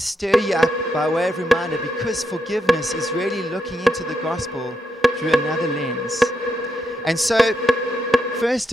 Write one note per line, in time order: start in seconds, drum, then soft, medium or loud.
0.34 cross-stick loud
0.63 cross-stick medium
1.51 cross-stick medium
2.69 cross-stick loud
3.87 cross-stick medium
5.04 cross-stick loud
5.34 cross-stick medium
6.22 cross-stick medium
7.40 cross-stick loud
7.69 cross-stick medium
8.14 cross-stick medium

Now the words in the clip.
stir you up by way of reminder because forgiveness is really looking into the gospel through another lens. And so, first